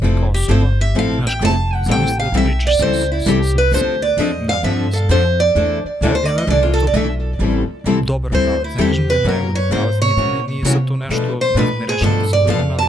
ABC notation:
X:1
M:4/4
L:1/16
Q:"Swing" 1/4=130
K:Am
V:1 name="Steel-string acoustic guitar"
z2 G2 c2 e2 f2 g2 a2 ^f2 | g2 f2 e2 d2 c2 E2 G2 B2 | c2 d2 ^d2 f2 e2 A2 c2 =d2- | d2 z3 c d ^d =d F A d e2 z2 |
z8 c2 E2 G2 B2 | ^A2 ^c2 =c2 ^c4 z6 | z2 c2 B2 ^G2 A2 d2 f2 a2 |]
V:2 name="Steel-string acoustic guitar"
[F,CEA]2 z2 [F,CEA]2 z2 [F,CEA]2 z2 [F,CEA]2 z2 | [E,G,CEA]2 z2 [E,G,CEA]2 z2 [E,G,CEA]2 z2 [E,G,CEA]2 z2 | [D,F,CDA]2 z2 [D,F,CDA]2 z2 [D,F,CDA]2 z2 [D,F,CDA]2 z2 | [E,A,DEA]2 z2 [E,A,DEA]2 z2 [E,A,DEA]2 z2 [E,A,DEA]2 z2 |
[E,G,CEA]2 z2 [E,G,CEA]2 z2 [E,G,CEA]2 z2 [E,G,CEA]2 z2 | [^C,E,^A,^C^F]2 z2 [C,E,A,CF]2 z2 [C,E,A,CF]2 z2 [C,E,A,CF]2 z2 | [B,,F,A,DA]2 z2 [B,,F,A,DA]2 z2 [B,,F,A,DA]2 z2 [B,,F,A,DA]2 z2 |]
V:3 name="Steel-string acoustic guitar"
[F,A,CEA]2 z2 [F,A,CEA]2 z2 [F,A,CEA]2 z2 [F,A,CEA]2 z2 | [E,G,CEA]2 z2 [E,G,CEA]2 z2 [E,G,CEA]2 z2 [E,G,CEA]2 z2 | [D,F,CDA]2 z2 [D,F,CDA]2 z2 [D,F,CDA]2 z2 [D,F,CDA]2 z2 | [E,A,DEA]2 z2 [E,A,DEA]2 z2 [E,A,DEA]2 z2 [E,A,DEA]2 z2 |
[E,G,CEA]2 z2 [E,G,CEA]2 z2 [E,G,CEA]2 z2 [E,G,CEA]2 z2 | [^F,^CE^A]2 z2 [F,CEA]2 z2 [F,CEA]2 z2 [F,CEA]2 z2 | [B,,F,A,DAB]2 z2 [B,,F,A,DAB]2 z2 [B,,F,A,DAB]2 z2 [B,,F,A,DAB]2 z2 |]
V:4 name="Upright bass" clef=bass
F,,,4 G,,,4 A,,,4 F,,,4 | A,,,4 B,,,4 ^C,,4 =C,,4 | D,,4 E,,4 G,,4 F,,4 | E,,2 z2 D,,4 C,,4 B,,,4 |
A,,,2 z2 C,,4 D,,4 E,,4 | ^F,,4 ^G,,4 ^A,,4 C,4 | B,,4 A,,4 G,,4 F,,4 |]